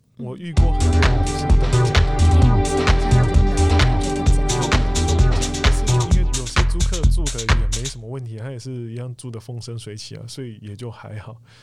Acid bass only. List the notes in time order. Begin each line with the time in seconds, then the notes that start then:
0.57 E2
0.80 E2
0.93 E2
1.04 B2
1.16 E2
1.50 E1
1.73 B2
1.85 A2
1.96 E2
2.19 E2
2.31 E2
2.42 B2
2.54 E2
2.88 E1
3.11 B2
3.23 A2
3.34 E2
3.57 E2
3.70 E2
3.81 B2
3.93 E2
4.27 E1
4.50 B2
4.62 A2
4.73 E2
4.96 E2
5.08 E2
5.19 B2
5.31 E2
5.65 E1
5.88 B2
6.00 A2